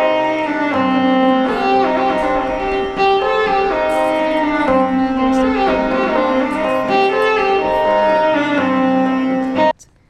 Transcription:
Already playing: C2 G2 C3 D#4
0.00 tabla na
0.10 C3
0.24 tabla te
0.47 D4, tabla te
0.64 C2
0.72 C4, tabla na, tabla ge
0.99 tabla ge
1.19 G2, tabla na
1.47 A4, tabla ke
1.58 G4, tabla te
1.73 C3, tabla tin, tabla ge
1.84 D#4
1.97 G4, tabla na
2.10 D#4, tabla ke
2.22 D4, tabla na
2.30 C3
2.35 C4
2.46 D#4, tabla ke
2.59 G4, tabla te
2.72 tabla te
2.84 C2, tabla te
2.97 G4, tabla ke
3.09 tabla te
3.22 A4, tabla na
3.40 G2
3.46 G4, tabla ke
3.59 tabla te
3.70 D#4, tabla tin
3.94 C3, tabla na
4.19 tabla te
4.43 D4, tabla te
4.49 C3
4.68 C4, tabla na, tabla ge
4.93 tabla ge
5.04 C2
5.17 tabla na
5.42 A4, tabla te
5.55 G2 G4
5.67 D#4, tabla tin, tabla ge
5.91 G4, tabla na
6.03 D#4, tabla ke
6.14 C3 D4, tabla na
6.29 C4
6.40 D4, tabla te
6.52 D#4
6.64 C3, tabla na
6.88 G4, tabla ke
7.12 A4, tabla na
7.22 C2
7.37 G4, tabla ke
7.49 tabla te
7.61 D#4, tabla tin
7.78 G2
7.85 tabla na
8.10 tabla te
8.30 C3 D4, tabla te
8.58 C4, tabla na, tabla ge
8.82 C3, tabla ge
9.06 tabla na
9.30 tabla ke
9.39 C2
9.43 tabla te
9.55 D#4, tabla tin, tabla ge

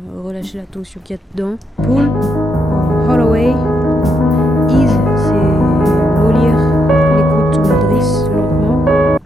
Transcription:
1.78 G#1
1.97 B3
2.15 G#4
2.35 D#4
2.53 D#2
2.71 B3
2.90 G#4
3.10 D#4
3.27 D#2
3.45 B3
3.65 G#4
3.84 D#4
4.03 D#2
4.21 B3
4.38 G#4
4.56 D#4
4.74 G#1
4.89 B3
5.06 G#4
5.24 D#4
5.42 D#2
5.60 B3
5.81 G#4
5.99 D#4
6.16 D#2
6.35 B3
6.52 G#4
6.71 D#4
6.89 D#2 C#5
7.11 B3
7.31 G#4
7.53 D#4
7.70 G#1 B4
7.91 B3
8.14 G#4
8.33 D#4
8.50 D#2
8.69 B3
8.87 G#4 C#5
9.06 D#4

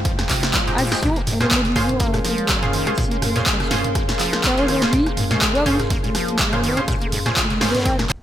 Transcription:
Already playing: G#3 F4 C5 F5 G5
0.05 F3, kick, closed hi-hat
0.19 F2, cross-stick, snare, closed hi-hat
0.29 C3, kick, clap, closed hi-hat, open hi-hat
0.43 snare, closed hi-hat
0.53 F3, kick, cross-stick, snare, clap, closed hi-hat
0.67 G#2 G#3 C4 D#4 G4, closed hi-hat
0.78 A#2, closed hi-hat, open hi-hat
0.92 F2 G#3 C4 D#4 G4, cross-stick, snare, closed hi-hat
1.02 A#2 A#3 C#4 G#4 A#4, kick, cross-stick, closed hi-hat
1.14 A#3 F5, closed hi-hat
1.27 G#2, closed hi-hat, mid tom, open hi-hat
1.40 A#2 C#4 F4 G#4 C5 C6, cross-stick, snare, closed hi-hat
1.51 kick, snare, clap, closed hi-hat
1.65 C#3, closed hi-hat
1.76 C#4 F4 G#4 C5, kick, cross-stick, closed hi-hat, mid tom, open hi-hat
1.89 closed hi-hat, mid tom
1.99 A#3, kick, closed hi-hat
2.14 A#2, cross-stick, closed hi-hat
2.24 F3, snare, closed hi-hat, open hi-hat
2.38 closed hi-hat
2.49 A#3, kick, cross-stick, snare, clap, closed hi-hat
2.62 C#3 C#4 F4 G#4 C5, closed hi-hat, mid tom
2.73 D#3, closed hi-hat, open hi-hat
2.87 A#2 C#4 F4 G#4 C5, cross-stick, closed hi-hat
2.98 A#2, kick, closed hi-hat
3.11 A#3, closed hi-hat
3.22 G#2, cross-stick, closed hi-hat, mid tom, open hi-hat
3.36 A#2 C#4 F4 G#4 C5, snare, closed hi-hat
3.46 kick, snare, clap, closed hi-hat
3.60 C#3, cross-stick, snare, closed hi-hat
3.71 C#4 F4 G#4 C5, snare, closed hi-hat, mid tom, open hi-hat
3.84 closed hi-hat, mid tom
3.95 A#3, kick, cross-stick, closed hi-hat
4.09 A#2, snare, closed hi-hat
4.19 F3, clap, closed hi-hat, open hi-hat
4.33 cross-stick, snare, closed hi-hat
4.44 A#3, kick, snare, clap, closed hi-hat
4.58 C#3 C#4 F4 G#4 C5, closed hi-hat
4.68 D#3, cross-stick, closed hi-hat, open hi-hat
4.82 A#2 C#4 F4 G#4 C5, snare, closed hi-hat
4.93 A#2, kick, closed hi-hat
5.06 A#3, cross-stick, closed hi-hat
5.17 G#2, closed hi-hat, mid tom, open hi-hat
5.31 A#2 C#4 F4 G#4 C5, snare, closed hi-hat
5.42 kick, cross-stick, snare, clap, closed hi-hat
5.55 C#3, closed hi-hat
5.66 C#4 F4 G#4 C5, kick, closed hi-hat, mid tom, open hi-hat
5.79 cross-stick, snare, closed hi-hat, mid tom
5.90 A#3, kick, closed hi-hat
6.04 A#2, closed hi-hat
6.15 F3, cross-stick, snare, closed hi-hat, open hi-hat
6.28 closed hi-hat
6.38 A#3, kick, snare, clap, closed hi-hat
6.53 C#3 C#4 F4 G#4 C5, cross-stick, closed hi-hat, mid tom
6.64 D#3, closed hi-hat, open hi-hat
6.77 A#2 C#4 F4 G#4 C5, closed hi-hat
6.88 A#2, kick, cross-stick, closed hi-hat
7.01 A#3, closed hi-hat
7.12 G#2, closed hi-hat, mid tom, open hi-hat
7.26 A#2 C#4 F4 G#4 C5, cross-stick, snare, closed hi-hat
7.37 kick, snare, clap, closed hi-hat
7.50 C#3, snare, closed hi-hat
7.60 C#4 F4 G#4 C5, cross-stick, snare, closed hi-hat, mid tom, open hi-hat
7.68 snare, closed hi-hat
7.74 snare, closed hi-hat, mid tom
7.79 snare, closed hi-hat
7.85 A#3, kick, closed hi-hat
7.98 A#2, cross-stick, snare, closed hi-hat

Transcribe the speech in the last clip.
Action est le mot du jour à retenir, ainsi que poisson. Car aujourd'hui, un waouh de plus d'un mètre et une dorade